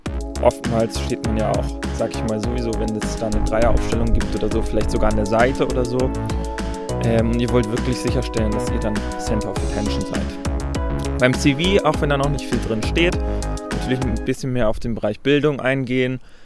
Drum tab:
CC |----------------|----------------|----------------|----------------|
HH |xxxxxxxxxxxxxxxx|xxxxxxxxxxxxxxxx|xxxxxxxxxxxxxxxx|xxxxxxxxxxxxxxxx|
SD |----o-------o---|----o-------o---|----o-------o---|----o-------o---|
BD |o-------o-o-----|o-------o-o---o-|o-------o-o-----|o-----o-o-o-----|

CC |x---------------|----------------|
HH |x-xxx-xxx-xxx-xx|x-xxx-xxx-xxx-xx|
SD |----o-------o---|----o-------o---|
BD |o-----o-o-------|o-----o-o-----o-|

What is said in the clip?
Oftmals steht man ja auch sag ich mal, sowieso, wenn es da eine Dreieraufstellung gibt oder so, vielleicht sogar an der Seite oder so. Ähm, und ihr wollt wirklich sicherstellen, dass ihr dann Center of Attention seid. Beim CV, auch wenn da noch nicht viel drin steht, natürlich ein bisschen mehr auf den Bereich Bildung eingehen.